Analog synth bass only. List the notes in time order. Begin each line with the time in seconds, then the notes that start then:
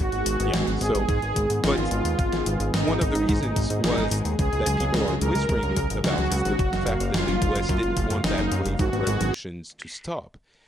0.12 G#1
0.26 G#1
0.40 G#1
0.54 G#1
0.67 G#1
0.81 G#1
0.95 G#1
1.09 G#2
1.22 G#1
1.36 G#1
1.50 G#2
1.64 G#1
1.77 G#1
1.91 G#1
2.05 D#2
2.19 G#1
2.33 G#1
2.46 G#1
2.60 G#1
2.74 G#1
2.88 G#1
3.01 G#1
3.15 G#1
3.29 G#2
3.43 G#1
3.56 G#1
3.70 G#2
3.84 G#1
3.98 G#1
4.11 G#1
4.25 D#2
4.39 C#2
4.53 C#2
4.66 C#2
4.80 C#2
4.94 C#2
5.08 C#2
5.21 C#2
5.35 C#2
5.49 G#1
5.63 C#2
5.77 C#2
5.91 G#1
6.04 C#2
6.18 C#2
6.32 C#2
6.45 G#1
6.59 F#1
6.73 F#1
6.87 F#1
7.00 F#1
7.14 F#1
7.28 F#1
7.42 F#1
7.55 F#1
7.69 F#2
7.83 F#1
7.97 F#1
8.10 F#2
8.24 F#1
8.38 F#1
8.52 F#2
8.66 F#1
8.79 G#1
8.93 G#1
9.07 G#1
9.21 G#1